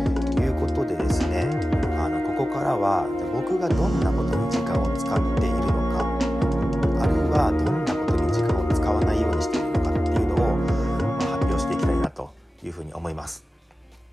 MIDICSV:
0, 0, Header, 1, 8, 480
1, 0, Start_track
1, 0, Key_signature, -5, "minor"
1, 0, Tempo, 416667
1, 427, Time_signature, 4, 2, 24, 8
1, 13887, End_track
2, 0, Start_track
2, 0, Title_t, "Flute section"
2, 0, Program_c, 0, 73
2, 0, Note_on_c, 0, 61, 84
2, 0, Note_on_c, 0, 65, 76
2, 0, Note_on_c, 0, 70, 77
2, 149, Note_off_c, 0, 70, 0
2, 389, Note_off_c, 0, 61, 0
2, 389, Note_off_c, 0, 65, 0
2, 428, Note_on_c, 0, 63, 82
2, 428, Note_on_c, 0, 70, 76
2, 428, Note_on_c, 0, 77, 91
2, 3937, Note_off_c, 0, 63, 0
2, 4229, Note_off_c, 0, 77, 0
2, 4230, Note_off_c, 0, 70, 0
2, 4268, Note_on_c, 0, 70, 84
2, 4268, Note_on_c, 0, 73, 76
2, 4268, Note_on_c, 0, 77, 79
2, 4268, Note_on_c, 0, 85, 93
2, 8070, Note_off_c, 0, 73, 0
2, 8070, Note_off_c, 0, 77, 0
2, 8070, Note_off_c, 0, 85, 0
2, 8107, Note_on_c, 0, 75, 76
2, 8107, Note_on_c, 0, 77, 79
2, 8107, Note_on_c, 0, 87, 96
2, 11626, Note_off_c, 0, 87, 0
2, 11653, Note_off_c, 0, 75, 0
2, 11948, Note_on_c, 0, 73, 76
2, 11948, Note_on_c, 0, 85, 91
2, 13887, Note_off_c, 0, 70, 0
2, 13887, Note_off_c, 0, 73, 0
2, 13887, Note_off_c, 0, 77, 0
2, 13887, Note_off_c, 0, 85, 0
2, 13887, End_track
3, 0, Start_track
3, 0, Title_t, "Tine electric piano"
3, 0, Program_c, 1, 4
3, 0, Note_on_c, 1, 58, 81
3, 0, Note_on_c, 1, 61, 71
3, 188, Note_on_c, 1, 65, 86
3, 428, Note_off_c, 1, 65, 0
3, 429, Note_off_c, 1, 58, 0
3, 429, Note_off_c, 1, 61, 0
3, 429, Note_on_c, 1, 63, 92
3, 665, Note_on_c, 1, 65, 70
3, 894, Note_off_c, 1, 63, 0
3, 908, Note_on_c, 1, 63, 68
3, 1128, Note_off_c, 1, 65, 0
3, 1142, Note_on_c, 1, 65, 84
3, 1372, Note_off_c, 1, 63, 0
3, 1386, Note_on_c, 1, 63, 73
3, 1615, Note_off_c, 1, 65, 0
3, 1629, Note_on_c, 1, 65, 77
3, 2105, Note_on_c, 1, 66, 82
3, 2336, Note_off_c, 1, 63, 0
3, 2349, Note_on_c, 1, 63, 93
3, 2577, Note_off_c, 1, 65, 0
3, 2591, Note_on_c, 1, 65, 76
3, 2815, Note_off_c, 1, 63, 0
3, 2828, Note_on_c, 1, 63, 76
3, 3053, Note_off_c, 1, 65, 0
3, 3067, Note_on_c, 1, 65, 91
3, 3298, Note_off_c, 1, 63, 0
3, 3312, Note_on_c, 1, 63, 82
3, 3534, Note_off_c, 1, 65, 0
3, 3546, Note_off_c, 1, 66, 0
3, 3547, Note_on_c, 1, 65, 75
3, 4027, Note_on_c, 1, 66, 83
3, 4265, Note_on_c, 1, 58, 83
3, 4268, Note_off_c, 1, 65, 0
3, 4268, Note_off_c, 1, 66, 0
3, 4270, Note_off_c, 1, 63, 0
3, 4509, Note_on_c, 1, 61, 80
3, 4733, Note_off_c, 1, 58, 0
3, 4747, Note_on_c, 1, 58, 77
3, 4976, Note_off_c, 1, 61, 0
3, 4990, Note_on_c, 1, 61, 91
3, 5213, Note_off_c, 1, 58, 0
3, 5227, Note_on_c, 1, 58, 77
3, 5455, Note_off_c, 1, 61, 0
3, 5469, Note_on_c, 1, 61, 81
3, 5945, Note_on_c, 1, 65, 81
3, 6173, Note_off_c, 1, 58, 0
3, 6187, Note_on_c, 1, 58, 91
3, 6414, Note_off_c, 1, 61, 0
3, 6428, Note_on_c, 1, 61, 79
3, 6657, Note_off_c, 1, 58, 0
3, 6671, Note_on_c, 1, 58, 81
3, 6892, Note_off_c, 1, 61, 0
3, 6906, Note_on_c, 1, 61, 96
3, 7135, Note_off_c, 1, 58, 0
3, 7149, Note_on_c, 1, 58, 81
3, 7375, Note_off_c, 1, 61, 0
3, 7386, Note_off_c, 1, 65, 0
3, 7389, Note_on_c, 1, 61, 72
3, 7868, Note_on_c, 1, 65, 84
3, 8108, Note_off_c, 1, 58, 0
3, 8108, Note_off_c, 1, 61, 0
3, 8108, Note_off_c, 1, 65, 0
3, 8108, Note_on_c, 1, 63, 93
3, 8343, Note_on_c, 1, 65, 77
3, 8573, Note_off_c, 1, 63, 0
3, 8587, Note_on_c, 1, 63, 68
3, 8808, Note_off_c, 1, 65, 0
3, 8822, Note_on_c, 1, 65, 87
3, 9051, Note_off_c, 1, 63, 0
3, 9065, Note_on_c, 1, 63, 73
3, 9294, Note_off_c, 1, 65, 0
3, 9308, Note_on_c, 1, 65, 83
3, 9785, Note_on_c, 1, 66, 82
3, 10016, Note_off_c, 1, 63, 0
3, 10030, Note_on_c, 1, 63, 95
3, 10257, Note_off_c, 1, 65, 0
3, 10271, Note_on_c, 1, 65, 78
3, 10495, Note_off_c, 1, 63, 0
3, 10509, Note_on_c, 1, 63, 78
3, 10734, Note_off_c, 1, 65, 0
3, 10747, Note_on_c, 1, 65, 95
3, 10978, Note_off_c, 1, 63, 0
3, 10992, Note_on_c, 1, 63, 80
3, 11213, Note_off_c, 1, 65, 0
3, 11226, Note_off_c, 1, 66, 0
3, 11227, Note_on_c, 1, 65, 78
3, 11707, Note_on_c, 1, 66, 85
3, 11946, Note_on_c, 1, 58, 85
3, 11947, Note_off_c, 1, 66, 0
3, 11948, Note_off_c, 1, 65, 0
3, 11950, Note_off_c, 1, 63, 0
3, 12189, Note_on_c, 1, 61, 82
3, 12413, Note_off_c, 1, 58, 0
3, 12426, Note_on_c, 1, 58, 79
3, 12657, Note_off_c, 1, 61, 0
3, 12671, Note_on_c, 1, 61, 94
3, 12894, Note_off_c, 1, 58, 0
3, 12908, Note_on_c, 1, 58, 79
3, 13136, Note_off_c, 1, 61, 0
3, 13150, Note_on_c, 1, 61, 84
3, 13626, Note_on_c, 1, 65, 84
3, 13853, Note_off_c, 1, 58, 0
3, 13887, Note_off_c, 1, 61, 0
3, 13887, Note_off_c, 1, 65, 0
3, 13887, End_track
4, 0, Start_track
4, 0, Title_t, "Felt piano"
4, 0, Program_c, 2, 0
4, 4255, Note_on_c, 2, 49, 85
4, 4261, Note_on_c, 2, 53, 73
4, 4267, Note_on_c, 2, 58, 69
4, 4274, Note_on_c, 2, 65, 70
4, 4280, Note_on_c, 2, 70, 84
4, 4453, Control_c, 2, 64, 127
4, 7335, Note_off_c, 2, 49, 0
4, 7338, Note_off_c, 2, 53, 0
4, 7342, Note_off_c, 2, 58, 0
4, 7345, Note_off_c, 2, 65, 0
4, 7348, Note_off_c, 2, 70, 0
4, 7380, Note_on_c, 2, 49, 61
4, 7384, Note_on_c, 2, 53, 53
4, 7387, Note_on_c, 2, 58, 53
4, 7390, Note_on_c, 2, 65, 53
4, 7393, Note_on_c, 2, 70, 65
4, 8091, Note_off_c, 2, 58, 0
4, 8096, Note_on_c, 2, 51, 81
4, 8097, Note_off_c, 2, 65, 0
4, 8102, Note_on_c, 2, 54, 72
4, 8104, Note_off_c, 2, 49, 0
4, 8104, Note_off_c, 2, 70, 0
4, 8106, Note_off_c, 2, 53, 0
4, 8108, Note_on_c, 2, 58, 69
4, 8114, Note_on_c, 2, 65, 71
4, 8121, Note_on_c, 2, 70, 90
4, 8123, Control_c, 2, 64, 0
4, 8330, Control_c, 2, 64, 127
4, 11896, Note_off_c, 2, 51, 0
4, 11899, Note_off_c, 2, 54, 0
4, 11902, Note_off_c, 2, 58, 0
4, 11905, Note_off_c, 2, 65, 0
4, 11909, Note_off_c, 2, 70, 0
4, 11936, Note_on_c, 2, 49, 84
4, 11942, Note_on_c, 2, 53, 74
4, 11948, Note_on_c, 2, 58, 70
4, 11955, Note_on_c, 2, 65, 72
4, 11961, Note_on_c, 2, 70, 88
4, 11962, Control_c, 2, 64, 0
4, 12180, Control_c, 2, 64, 127
4, 13887, Note_off_c, 2, 49, 0
4, 13887, Note_off_c, 2, 53, 0
4, 13887, Note_off_c, 2, 58, 0
4, 13887, Note_off_c, 2, 65, 0
4, 13887, Note_off_c, 2, 70, 0
4, 13887, End_track
5, 0, Start_track
5, 0, Title_t, "808-style bass"
5, 0, Program_c, 3, 38
5, 68, Note_on_c, 3, 34, 101
5, 413, Note_off_c, 3, 34, 0
5, 428, Note_on_c, 3, 39, 110
5, 889, Note_off_c, 3, 39, 0
5, 1148, Note_on_c, 3, 37, 104
5, 1261, Note_off_c, 3, 37, 0
5, 1268, Note_on_c, 3, 39, 107
5, 1626, Note_on_c, 3, 51, 98
5, 1644, Note_off_c, 3, 39, 0
5, 1806, Note_on_c, 3, 39, 97
5, 1823, Note_off_c, 3, 51, 0
5, 1978, Note_off_c, 3, 39, 0
5, 1987, Note_on_c, 3, 39, 103
5, 2100, Note_off_c, 3, 39, 0
5, 2107, Note_on_c, 3, 39, 106
5, 2338, Note_off_c, 3, 39, 0
5, 4267, Note_on_c, 3, 34, 116
5, 4613, Note_off_c, 3, 34, 0
5, 4628, Note_on_c, 3, 34, 108
5, 4988, Note_on_c, 3, 46, 104
5, 5006, Note_off_c, 3, 34, 0
5, 5102, Note_off_c, 3, 46, 0
5, 5468, Note_on_c, 3, 34, 106
5, 5699, Note_off_c, 3, 34, 0
5, 5947, Note_on_c, 3, 34, 107
5, 6178, Note_off_c, 3, 34, 0
5, 6188, Note_on_c, 3, 34, 116
5, 6534, Note_off_c, 3, 34, 0
5, 6549, Note_on_c, 3, 34, 105
5, 7355, Note_off_c, 3, 34, 0
5, 7390, Note_on_c, 3, 34, 108
5, 7619, Note_off_c, 3, 34, 0
5, 7628, Note_on_c, 3, 32, 107
5, 7858, Note_off_c, 3, 32, 0
5, 7868, Note_on_c, 3, 34, 107
5, 8098, Note_off_c, 3, 34, 0
5, 8108, Note_on_c, 3, 39, 117
5, 8453, Note_off_c, 3, 39, 0
5, 8469, Note_on_c, 3, 39, 107
5, 8828, Note_on_c, 3, 51, 100
5, 8846, Note_off_c, 3, 39, 0
5, 8942, Note_off_c, 3, 51, 0
5, 9309, Note_on_c, 3, 39, 112
5, 9549, Note_on_c, 3, 46, 99
5, 9566, Note_off_c, 3, 39, 0
5, 9776, Note_off_c, 3, 46, 0
5, 9787, Note_on_c, 3, 39, 106
5, 10018, Note_off_c, 3, 39, 0
5, 10027, Note_on_c, 3, 39, 109
5, 10373, Note_off_c, 3, 39, 0
5, 10389, Note_on_c, 3, 39, 100
5, 10849, Note_off_c, 3, 39, 0
5, 11229, Note_on_c, 3, 39, 103
5, 11459, Note_off_c, 3, 39, 0
5, 11468, Note_on_c, 3, 39, 105
5, 11699, Note_off_c, 3, 39, 0
5, 11707, Note_on_c, 3, 39, 107
5, 11938, Note_off_c, 3, 39, 0
5, 11948, Note_on_c, 3, 34, 114
5, 12293, Note_off_c, 3, 34, 0
5, 12309, Note_on_c, 3, 34, 108
5, 12669, Note_on_c, 3, 46, 104
5, 12686, Note_off_c, 3, 34, 0
5, 12782, Note_off_c, 3, 46, 0
5, 13149, Note_on_c, 3, 34, 107
5, 13379, Note_off_c, 3, 34, 0
5, 13627, Note_on_c, 3, 34, 107
5, 13858, Note_off_c, 3, 34, 0
5, 13887, End_track
6, 0, Start_track
6, 0, Title_t, "Impact"
6, 0, Program_c, 4, 103
6, 4267, Note_on_c, 4, 60, 87
6, 6188, Note_off_c, 4, 60, 0
6, 13887, End_track
7, 0, Start_track
7, 0, Title_t, "Swell"
7, 0, Program_c, 5, 103
7, 2348, Note_on_c, 5, 60, 83
7, 4268, Note_off_c, 5, 60, 0
7, 13887, End_track
8, 0, Start_track
8, 0, Title_t, "Drums"
8, 68, Note_on_c, 9, 36, 88
8, 71, Note_on_c, 9, 42, 68
8, 183, Note_off_c, 9, 36, 0
8, 186, Note_off_c, 9, 42, 0
8, 188, Note_on_c, 9, 37, 98
8, 188, Note_on_c, 9, 42, 84
8, 249, Note_off_c, 9, 42, 0
8, 249, Note_on_c, 9, 42, 75
8, 304, Note_off_c, 9, 37, 0
8, 308, Note_off_c, 9, 42, 0
8, 308, Note_on_c, 9, 42, 62
8, 368, Note_off_c, 9, 42, 0
8, 368, Note_on_c, 9, 42, 49
8, 428, Note_off_c, 9, 42, 0
8, 428, Note_on_c, 9, 36, 117
8, 428, Note_on_c, 9, 42, 67
8, 543, Note_off_c, 9, 36, 0
8, 543, Note_off_c, 9, 42, 0
8, 787, Note_on_c, 9, 42, 75
8, 903, Note_off_c, 9, 42, 0
8, 1148, Note_on_c, 9, 36, 97
8, 1148, Note_on_c, 9, 37, 94
8, 1150, Note_on_c, 9, 42, 78
8, 1263, Note_off_c, 9, 36, 0
8, 1263, Note_off_c, 9, 37, 0
8, 1265, Note_off_c, 9, 42, 0
8, 1268, Note_on_c, 9, 36, 94
8, 1383, Note_off_c, 9, 36, 0
8, 1388, Note_on_c, 9, 38, 111
8, 1396, Note_on_c, 9, 39, 87
8, 1504, Note_off_c, 9, 38, 0
8, 1511, Note_off_c, 9, 39, 0
8, 1633, Note_on_c, 9, 42, 83
8, 1747, Note_off_c, 9, 42, 0
8, 1747, Note_on_c, 9, 42, 79
8, 1862, Note_off_c, 9, 42, 0
8, 1866, Note_on_c, 9, 42, 75
8, 1981, Note_off_c, 9, 42, 0
8, 1987, Note_on_c, 9, 36, 87
8, 2103, Note_off_c, 9, 36, 0
8, 2106, Note_on_c, 9, 42, 93
8, 2108, Note_on_c, 9, 37, 98
8, 2221, Note_off_c, 9, 42, 0
8, 2223, Note_off_c, 9, 37, 0
8, 4267, Note_on_c, 9, 36, 116
8, 4267, Note_on_c, 9, 49, 104
8, 4268, Note_on_c, 9, 42, 70
8, 4383, Note_off_c, 9, 36, 0
8, 4383, Note_off_c, 9, 42, 0
8, 4383, Note_off_c, 9, 49, 0
8, 4627, Note_on_c, 9, 42, 83
8, 4628, Note_on_c, 9, 36, 101
8, 4742, Note_off_c, 9, 42, 0
8, 4744, Note_off_c, 9, 36, 0
8, 4987, Note_on_c, 9, 37, 95
8, 4989, Note_on_c, 9, 42, 80
8, 5103, Note_off_c, 9, 37, 0
8, 5104, Note_off_c, 9, 42, 0
8, 5228, Note_on_c, 9, 38, 113
8, 5235, Note_on_c, 9, 39, 87
8, 5343, Note_off_c, 9, 38, 0
8, 5350, Note_off_c, 9, 39, 0
8, 5468, Note_on_c, 9, 36, 93
8, 5471, Note_on_c, 9, 42, 85
8, 5584, Note_off_c, 9, 36, 0
8, 5585, Note_off_c, 9, 42, 0
8, 5585, Note_on_c, 9, 42, 78
8, 5700, Note_off_c, 9, 42, 0
8, 5707, Note_on_c, 9, 42, 46
8, 5822, Note_off_c, 9, 42, 0
8, 5827, Note_on_c, 9, 42, 77
8, 5942, Note_off_c, 9, 42, 0
8, 5944, Note_on_c, 9, 42, 95
8, 5947, Note_on_c, 9, 36, 99
8, 5947, Note_on_c, 9, 37, 101
8, 6060, Note_off_c, 9, 42, 0
8, 6062, Note_off_c, 9, 36, 0
8, 6062, Note_off_c, 9, 37, 0
8, 6188, Note_on_c, 9, 36, 117
8, 6188, Note_on_c, 9, 42, 71
8, 6303, Note_off_c, 9, 36, 0
8, 6303, Note_off_c, 9, 42, 0
8, 6547, Note_on_c, 9, 42, 77
8, 6549, Note_on_c, 9, 36, 99
8, 6662, Note_off_c, 9, 42, 0
8, 6664, Note_off_c, 9, 36, 0
8, 6908, Note_on_c, 9, 37, 100
8, 6910, Note_on_c, 9, 42, 79
8, 7023, Note_off_c, 9, 37, 0
8, 7025, Note_off_c, 9, 42, 0
8, 7149, Note_on_c, 9, 38, 114
8, 7157, Note_on_c, 9, 39, 90
8, 7264, Note_off_c, 9, 38, 0
8, 7272, Note_off_c, 9, 39, 0
8, 7389, Note_on_c, 9, 36, 91
8, 7393, Note_on_c, 9, 42, 81
8, 7504, Note_off_c, 9, 36, 0
8, 7507, Note_off_c, 9, 42, 0
8, 7507, Note_on_c, 9, 42, 81
8, 7622, Note_off_c, 9, 42, 0
8, 7751, Note_on_c, 9, 42, 72
8, 7866, Note_off_c, 9, 42, 0
8, 7866, Note_on_c, 9, 42, 91
8, 7867, Note_on_c, 9, 36, 99
8, 7868, Note_on_c, 9, 37, 104
8, 7981, Note_off_c, 9, 42, 0
8, 7983, Note_off_c, 9, 36, 0
8, 7984, Note_off_c, 9, 37, 0
8, 8108, Note_on_c, 9, 36, 121
8, 8109, Note_on_c, 9, 42, 68
8, 8223, Note_off_c, 9, 36, 0
8, 8224, Note_off_c, 9, 42, 0
8, 8468, Note_on_c, 9, 42, 79
8, 8469, Note_on_c, 9, 36, 95
8, 8583, Note_off_c, 9, 42, 0
8, 8584, Note_off_c, 9, 36, 0
8, 8829, Note_on_c, 9, 37, 97
8, 8830, Note_on_c, 9, 42, 78
8, 8944, Note_off_c, 9, 37, 0
8, 8945, Note_off_c, 9, 42, 0
8, 9068, Note_on_c, 9, 38, 116
8, 9076, Note_on_c, 9, 39, 91
8, 9184, Note_off_c, 9, 38, 0
8, 9191, Note_off_c, 9, 39, 0
8, 9309, Note_on_c, 9, 36, 89
8, 9313, Note_on_c, 9, 42, 82
8, 9425, Note_off_c, 9, 36, 0
8, 9426, Note_off_c, 9, 42, 0
8, 9426, Note_on_c, 9, 42, 84
8, 9542, Note_off_c, 9, 42, 0
8, 9548, Note_on_c, 9, 42, 49
8, 9663, Note_off_c, 9, 42, 0
8, 9668, Note_on_c, 9, 42, 79
8, 9783, Note_off_c, 9, 42, 0
8, 9785, Note_on_c, 9, 42, 92
8, 9787, Note_on_c, 9, 36, 102
8, 9788, Note_on_c, 9, 37, 102
8, 9901, Note_off_c, 9, 42, 0
8, 9902, Note_off_c, 9, 36, 0
8, 9903, Note_off_c, 9, 37, 0
8, 10028, Note_on_c, 9, 36, 118
8, 10028, Note_on_c, 9, 42, 71
8, 10143, Note_off_c, 9, 36, 0
8, 10143, Note_off_c, 9, 42, 0
8, 10387, Note_on_c, 9, 42, 80
8, 10389, Note_on_c, 9, 36, 99
8, 10502, Note_off_c, 9, 42, 0
8, 10504, Note_off_c, 9, 36, 0
8, 10748, Note_on_c, 9, 37, 101
8, 10749, Note_on_c, 9, 42, 81
8, 10863, Note_off_c, 9, 37, 0
8, 10865, Note_off_c, 9, 42, 0
8, 10988, Note_on_c, 9, 38, 113
8, 10995, Note_on_c, 9, 39, 90
8, 11103, Note_off_c, 9, 38, 0
8, 11111, Note_off_c, 9, 39, 0
8, 11229, Note_on_c, 9, 36, 89
8, 11232, Note_on_c, 9, 42, 82
8, 11344, Note_off_c, 9, 36, 0
8, 11346, Note_off_c, 9, 42, 0
8, 11346, Note_on_c, 9, 42, 81
8, 11461, Note_off_c, 9, 42, 0
8, 11590, Note_on_c, 9, 42, 69
8, 11705, Note_off_c, 9, 42, 0
8, 11705, Note_on_c, 9, 42, 85
8, 11707, Note_on_c, 9, 36, 98
8, 11708, Note_on_c, 9, 37, 99
8, 11820, Note_off_c, 9, 42, 0
8, 11822, Note_off_c, 9, 36, 0
8, 11823, Note_off_c, 9, 37, 0
8, 11948, Note_on_c, 9, 36, 122
8, 11948, Note_on_c, 9, 42, 68
8, 12063, Note_off_c, 9, 36, 0
8, 12063, Note_off_c, 9, 42, 0
8, 12307, Note_on_c, 9, 42, 80
8, 12309, Note_on_c, 9, 36, 101
8, 12422, Note_off_c, 9, 42, 0
8, 12424, Note_off_c, 9, 36, 0
8, 12668, Note_on_c, 9, 37, 93
8, 12669, Note_on_c, 9, 42, 80
8, 12783, Note_off_c, 9, 37, 0
8, 12785, Note_off_c, 9, 42, 0
8, 12908, Note_on_c, 9, 38, 113
8, 12916, Note_on_c, 9, 39, 91
8, 13024, Note_off_c, 9, 38, 0
8, 13031, Note_off_c, 9, 39, 0
8, 13149, Note_on_c, 9, 36, 91
8, 13153, Note_on_c, 9, 42, 85
8, 13264, Note_off_c, 9, 36, 0
8, 13267, Note_off_c, 9, 42, 0
8, 13267, Note_on_c, 9, 42, 77
8, 13382, Note_off_c, 9, 42, 0
8, 13389, Note_on_c, 9, 42, 46
8, 13504, Note_off_c, 9, 42, 0
8, 13508, Note_on_c, 9, 42, 78
8, 13623, Note_off_c, 9, 42, 0
8, 13626, Note_on_c, 9, 42, 97
8, 13627, Note_on_c, 9, 36, 96
8, 13628, Note_on_c, 9, 37, 98
8, 13741, Note_off_c, 9, 42, 0
8, 13742, Note_off_c, 9, 36, 0
8, 13743, Note_off_c, 9, 37, 0
8, 13887, End_track
0, 0, End_of_file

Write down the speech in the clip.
いうことでですねあのここからはじゃ僕がどんなことに時間を使っているのかあるいはどんなことに時間を使わないようにしているのかっていうのを、まあ、発表していきたいなというふうに思います。